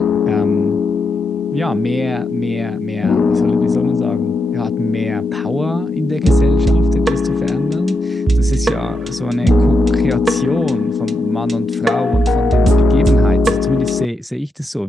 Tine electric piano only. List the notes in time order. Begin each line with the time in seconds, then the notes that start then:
Already playing: F#3 A3 C#4 E4 G#4
3.03 F#3 A#3 B3
3.09 D#4 F#4
3.17 G#4
6.23 F#3 A3 C#4
6.29 E4 G#4
9.43 F#3 A#3 B3
9.49 D#4 G#4
11.87 G#4 F5
12.27 A#4 F#5
12.53 F#4 D#5
12.64 F#3 A3 C#4
12.69 E4 G#4